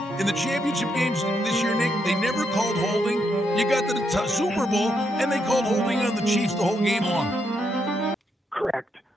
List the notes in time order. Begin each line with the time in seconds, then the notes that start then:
Already playing: C#4 C#5 A#5
0.10 C#3 F4 A#5
0.24 D#3
0.38 F3
0.52 G3
0.66 F3
0.79 D#3
0.94 E3 G4 C5 C6
1.08 F3
1.21 G3
1.35 G#3
1.49 A#3
1.63 G3
1.77 E3 A#4
1.92 G#3
2.05 G3 C#5
2.20 F3
2.33 G#3 C5
2.47 G3
2.60 F3 G#4 A#4
2.75 F3
2.88 G3 G#4
3.03 G#3
3.16 F3 A#4
3.31 G3
3.43 F3 C5 G#5
3.85 G#4
4.00 A#4
4.14 C5
4.27 G3 G4 G5
4.55 G3 A#3
4.69 G#3
4.82 G#3 A#3
4.96 C4
5.11 G3 D#4
5.24 D4
5.38 F3 C4
5.52 A#3
5.66 G3 G#3
5.79 A#3
5.92 G#3 C4 F5
6.21 G#3 A#3
6.35 G3
6.49 F3 G#3
6.76 G#3 F5
6.90 A#3
7.04 C4
7.18 D4
7.31 C4
7.45 A#3
7.58 G3 B3 G5
7.73 C4
7.86 D4
8.00 D#4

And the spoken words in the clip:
in the championship games this year. Nick, they never called holding. You got to the t- Super Bowl, and they called holding on the Chiefs the whole game long. Correct,